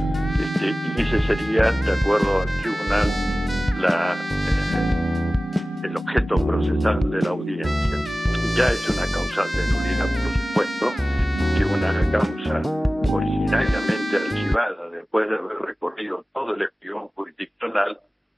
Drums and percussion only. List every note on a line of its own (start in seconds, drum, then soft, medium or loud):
0.14 closed hi-hat medium
0.35 kick medium
0.54 snare medium
0.54 closed hi-hat medium
0.97 closed hi-hat medium
1.19 kick medium
1.39 closed hi-hat medium
1.59 kick medium
1.82 closed hi-hat soft
2.02 kick medium
2.19 snare loud
2.19 closed hi-hat medium
2.46 snare soft
2.63 closed hi-hat medium
3.04 kick medium
3.04 closed hi-hat medium
3.29 snare soft
3.47 closed hi-hat medium
3.68 kick medium
3.87 snare loud
3.87 closed hi-hat medium
4.30 closed hi-hat medium
4.52 kick medium
4.71 closed hi-hat medium
4.92 kick medium
5.15 closed hi-hat soft
5.34 kick medium
5.53 snare loud
5.53 closed hi-hat medium
5.77 closed hi-hat soft
5.97 closed hi-hat medium
6.17 kick medium
6.37 kick medium
6.37 closed hi-hat medium
6.62 snare soft
6.80 closed hi-hat medium
7.02 kick medium
7.21 snare loud
7.21 closed hi-hat medium
7.63 closed hi-hat medium
7.85 kick medium
8.05 closed hi-hat medium
8.25 kick medium
8.49 closed hi-hat soft
8.68 kick medium
8.86 snare loud
8.86 closed hi-hat medium
9.31 closed hi-hat medium
9.71 kick medium
9.71 closed hi-hat medium
9.96 snare soft
10.14 closed hi-hat medium
10.36 kick medium
10.55 snare loud
10.55 closed hi-hat medium
10.97 closed hi-hat medium
11.19 kick medium
11.39 closed hi-hat medium
11.59 kick medium
11.80 snare soft
11.80 closed hi-hat medium
12.02 kick medium
12.02 closed hi-hat soft
12.20 snare loud
12.20 closed hi-hat medium
12.45 snare soft
12.45 closed hi-hat soft
12.64 closed hi-hat medium
12.85 kick medium
13.04 kick medium
13.04 closed hi-hat medium
13.48 closed hi-hat medium
13.69 kick medium
13.87 snare medium
13.87 closed hi-hat medium
14.30 closed hi-hat medium
14.52 kick medium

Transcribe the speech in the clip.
este, y ese sería, de acuerdo al tribunal, la, eh, el objeto procesal de la audiencia. Ya es una causal de nulidad, por supuesto, que una causa originariamente archivada después de haber recorrido todo el espión jurisdiccional,